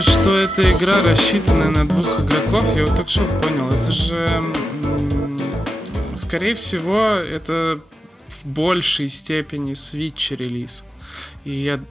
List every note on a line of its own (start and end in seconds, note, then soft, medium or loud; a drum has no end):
0.00 0.60 E5 loud
0.07 0.27 F#1 loud
0.07 0.28 A#3 loud
0.07 0.23 E4 loud
0.07 0.28 E4 loud
0.07 0.27 A4 loud
0.07 0.27 C#5 loud
0.07 kick loud
0.07 snare loud
0.07 crash medium
0.63 0.75 F#1 loud
0.63 0.78 A#3 medium
0.63 0.78 E4 medium
0.63 0.78 A4 medium
0.63 kick loud
0.63 closed hi-hat medium
0.63 crash medium
0.63 muted conga soft
0.91 1.06 F#3 medium
0.91 1.12 A#3 medium
0.91 1.12 E4 medium
0.91 1.13 A4 medium
0.91 1.13 C#5 loud
0.91 open hi-hat medium
0.91 muted conga medium
1.06 1.16 A1 medium
1.06 1.19 A#3 medium
1.06 1.18 E4 medium
1.06 1.18 A4 medium
1.19 1.39 A#3 medium
1.19 1.26 E4 soft
1.19 1.35 E4 medium
1.19 1.26 A4 soft
1.19 1.34 A4 medium
1.19 1.34 C#5 loud
1.19 snare loud
1.19 clap loud
1.19 closed hi-hat loud
1.19 high conga medium
1.34 1.47 F#3 medium
1.34 muted hollow-body jazz guitar stroke soft
1.47 1.70 C#2 loud
1.47 1.62 A#3 medium
1.47 1.64 A#3 medium
1.47 1.62 E4 medium
1.47 1.64 E4 medium
1.47 1.62 A4 medium
1.47 1.63 A4 medium
1.47 1.63 C#5 medium
1.47 kick loud
1.47 open hi-hat medium
1.62 muted hollow-body jazz guitar stroke soft
1.62 low conga medium
1.75 1.82 F#2 medium
1.75 muted hollow-body jazz guitar stroke soft
1.75 kick loud
1.75 closed hi-hat medium
1.75 muted conga medium
1.90 2.00 F#2 loud
2.03 2.17 A#3 medium
2.03 2.19 A#3 medium
2.03 2.18 E4 medium
2.03 2.20 E4 medium
2.03 2.18 A4 loud
2.03 2.19 A4 medium
2.03 2.18 C#5 medium
2.03 open hi-hat medium
2.03 muted conga medium
2.18 2.29 F#1 medium
2.18 muted hollow-body jazz guitar stroke soft
2.30 2.52 A#3 medium
2.30 2.48 E4 medium
2.30 2.47 A4 loud
2.30 2.46 C#5 loud
2.30 snare loud
2.30 clap medium
2.30 closed hi-hat loud
2.30 high conga medium
2.46 2.57 A1 medium
2.46 muted hollow-body jazz guitar stroke soft
2.58 2.71 G#1 medium
2.58 2.73 A#3 medium
2.58 2.75 A#3 medium
2.58 2.73 E4 medium
2.58 2.75 E4 medium
2.58 2.73 A4 loud
2.58 2.75 A4 medium
2.58 2.74 C#5 medium
2.58 closed hi-hat medium
2.58 high conga medium
2.74 2.84 G1 medium
2.74 muted hollow-body jazz guitar stroke soft
2.74 closed hi-hat soft
2.86 2.99 F#1 loud
2.86 3.01 A#3 medium
2.86 3.01 E4 medium
2.86 3.01 A4 medium
2.86 kick loud
2.86 closed hi-hat medium
3.15 3.29 F#3 medium
3.15 3.36 A#3 medium
3.15 3.37 E4 medium
3.15 3.37 A4 medium
3.15 3.37 C#5 loud
3.15 kick medium
3.15 open hi-hat medium
3.15 muted conga medium
3.29 3.41 F#1 medium
3.29 3.42 A#3 medium
3.29 3.42 E4 medium
3.29 3.42 A4 medium
3.43 3.63 A#3 medium
3.43 3.49 E4 soft
3.43 3.59 E4 loud
3.43 3.49 A4 soft
3.43 3.58 A4 medium
3.43 3.58 C#5 medium
3.43 snare loud
3.43 clap loud
3.43 closed hi-hat loud
3.43 high conga medium
3.58 3.71 F#3 medium
3.58 muted hollow-body jazz guitar stroke soft
3.71 3.93 A#1 loud
3.71 3.85 A#3 medium
3.71 3.87 A#3 medium
3.71 3.85 E4 medium
3.71 3.87 E4 medium
3.71 3.85 A4 medium
3.71 3.86 A4 medium
3.71 3.85 C#5 medium
3.71 kick loud
3.71 open hi-hat medium
3.87 muted hollow-body jazz guitar stroke soft
3.87 low conga medium
3.99 muted hollow-body jazz guitar stroke soft
3.99 kick loud
3.99 closed hi-hat medium
3.99 muted conga medium
3.99 low conga medium
4.14 4.19 A1 soft
4.14 muted hollow-body jazz guitar stroke soft
4.27 4.39 A1 loud
4.27 4.41 A#3 medium
4.27 4.41 E4 medium
4.27 4.41 A4 loud
4.27 kick medium
4.27 open hi-hat medium
4.27 muted conga medium
4.27 low conga medium
4.43 4.54 A#3 medium
4.43 4.54 E4 medium
4.43 4.55 A4 medium
4.43 4.55 C#5 medium
4.54 4.75 A#3 medium
4.54 4.70 E4 medium
4.54 4.69 A4 loud
4.54 4.69 C#5 loud
4.54 snare loud
4.54 clap loud
4.54 closed hi-hat loud
4.54 high conga medium
4.71 muted hollow-body jazz guitar stroke soft
4.83 4.95 F#1 medium
4.83 4.97 A#3 loud
4.83 4.99 A#3 medium
4.83 4.97 E4 medium
4.83 4.98 E4 medium
4.83 4.97 A4 loud
4.83 4.98 A4 medium
4.83 4.97 C#5 medium
4.83 closed hi-hat medium
4.83 high conga medium
4.98 5.08 G1 medium
4.98 muted hollow-body jazz guitar stroke medium
4.98 closed hi-hat soft
5.10 5.23 F#1 loud
5.10 5.25 A#3 medium
5.10 5.25 E4 medium
5.10 5.26 A4 loud
5.10 kick medium
5.10 closed hi-hat medium
5.10 muted conga soft
5.38 5.53 F#3 medium
5.38 5.58 A#3 medium
5.38 5.59 E4 medium
5.38 5.59 A4 loud
5.38 5.59 C#5 loud
5.38 open hi-hat medium
5.38 muted conga medium
5.53 5.64 A1 medium
5.53 5.66 A#3 medium
5.53 5.65 E4 medium
5.53 5.65 A4 medium
5.66 5.86 A#3 medium
5.66 5.73 E4 soft
5.66 5.81 E4 medium
5.66 5.73 A4 soft
5.66 5.81 A4 medium
5.66 5.81 C#5 loud
5.66 snare loud
5.66 clap medium
5.66 closed hi-hat loud
5.66 high conga medium
5.81 5.94 F#3 medium
5.81 muted hollow-body jazz guitar stroke soft
5.94 6.17 C#2 medium
5.94 6.10 A#3 medium
5.94 6.09 A#3 medium
5.94 6.08 E4 medium
5.94 6.09 E4 medium
5.94 6.08 A4 medium
5.94 6.09 A4 medium
5.94 6.07 C#5 medium
5.94 kick loud
5.94 open hi-hat medium
6.08 muted hollow-body jazz guitar stroke soft
6.08 low conga medium
6.22 6.29 F#2 medium
6.22 muted hollow-body jazz guitar stroke soft
6.22 kick medium
6.22 closed hi-hat medium
6.22 muted conga medium
6.36 6.49 F#2 loud
6.36 muted hollow-body jazz guitar stroke soft
6.50 6.65 A#3 medium
6.50 6.65 E4 medium
6.50 6.65 A4 medium
6.50 open hi-hat medium
6.50 muted conga medium
6.65 6.76 F#1 medium
6.65 6.77 A#3 medium
6.65 6.77 E4 medium
6.65 6.78 A4 medium
6.65 6.78 C#5 medium
6.78 6.98 A#3 medium
6.78 6.92 E4 loud
6.78 6.92 A4 medium
6.78 6.91 C#5 medium
6.78 snare loud
6.78 clap medium
6.78 closed hi-hat medium
6.78 high conga medium
6.93 7.05 A1 medium
6.93 muted hollow-body jazz guitar stroke soft
7.07 7.19 G#1 medium
7.07 7.22 A#3 medium
7.07 7.21 A#3 loud
7.07 7.21 E4 medium
7.07 7.22 E4 medium
7.07 7.22 A4 loud
7.07 7.20 A4 medium
7.07 7.20 C#5 medium
7.07 closed hi-hat medium
7.07 high conga medium
7.21 7.32 G1 medium
7.21 muted hollow-body jazz guitar stroke medium
7.21 closed hi-hat soft
7.35 7.47 F#1 loud
7.35 7.49 A#3 medium
7.35 7.50 E4 medium
7.35 7.50 A4 loud
7.35 kick loud
7.35 closed hi-hat medium
7.61 7.78 F#3 medium
7.61 7.82 A#3 medium
7.61 7.82 E4 medium
7.61 7.82 A4 medium
7.61 7.82 C#5 medium
7.61 kick medium
7.61 open hi-hat medium
7.61 muted conga soft
7.78 7.88 F#1 medium
7.78 7.91 A#3 medium
7.78 7.91 E4 medium
7.78 7.91 A4 medium
7.91 8.10 A#3 medium
7.91 8.06 E4 medium
7.91 7.98 E4 soft
7.91 8.05 A4 medium
7.91 7.97 A4 soft
7.91 8.05 C#5 medium
7.91 snare loud
7.91 clap medium
7.91 closed hi-hat loud
7.91 high conga medium
8.06 8.19 F#3 medium
8.06 muted hollow-body jazz guitar stroke medium
8.19 8.42 A#1 medium
8.19 8.35 A#3 medium
8.19 8.34 A#3 medium
8.19 8.56 E4 loud
8.19 8.34 E4 medium
8.19 8.34 A4 medium
8.19 8.33 A4 medium
8.19 8.33 C#5 medium
8.19 kick loud
8.19 open hi-hat medium
8.34 muted hollow-body jazz guitar stroke soft
8.34 closed hi-hat soft
8.34 low conga medium
8.47 muted hollow-body jazz guitar stroke soft
8.47 kick medium
8.47 closed hi-hat medium
8.47 muted conga medium
8.47 low conga medium
8.62 8.68 A1 medium
8.62 muted hollow-body jazz guitar stroke soft
8.75 8.87 A1 medium
8.75 8.89 A#3 medium
8.75 8.90 E4 medium
8.75 8.90 A4 medium
8.75 kick loud
8.75 open hi-hat medium
8.75 muted conga medium
8.75 low conga medium
8.91 9.03 A#3 medium
8.91 9.03 E4 medium
8.91 9.04 A4 medium
8.91 9.04 C#5 medium
9.04 9.24 A#3 medium
9.04 9.19 E4 medium
9.04 9.18 A4 medium
9.04 9.18 C#5 loud
9.04 snare loud
9.04 clap medium
9.04 closed hi-hat loud
9.04 high conga medium
9.19 muted hollow-body jazz guitar stroke medium
9.31 9.43 F#1 medium
9.31 9.47 A#3 medium
9.31 9.46 A#3 medium
9.31 9.46 E4 medium
9.31 9.46 A4 medium
9.31 9.46 A4 loud
9.31 9.45 C#5 medium
9.31 open hi-hat medium
9.31 high conga medium
9.46 9.57 G1 medium
9.46 muted hollow-body jazz guitar stroke soft
9.46 closed hi-hat soft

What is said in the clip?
что эта игра рассчитана на двух игроков, я вот только что понял, это же, скорее всего, это в большей степени Switch релиз. И я,